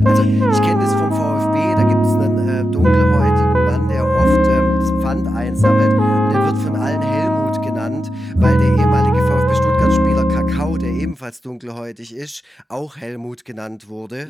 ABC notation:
X:1
M:4/4
L:1/8
Q:"Swing 16ths" 1/4=86
K:Ab
V:1 name="Flugelhorn"
c A G E4 z | =B ^G B c4 z | c A G E4 z | =B ^G B c3 z2 |]
V:2 name="Tine electric piano" clef=bass
[A,,A,B,CE]4- [A,,A,B,CE] [A,,G,B,CF]3 | [=E,,=B,,^F,^G,^D]4 [_D,,=F,A,C=D_E]4 | [A,,A,B,CE]8 | [=E,,=B,,^F,^G,^D]4 [_D,,=F,A,C_E]4 |]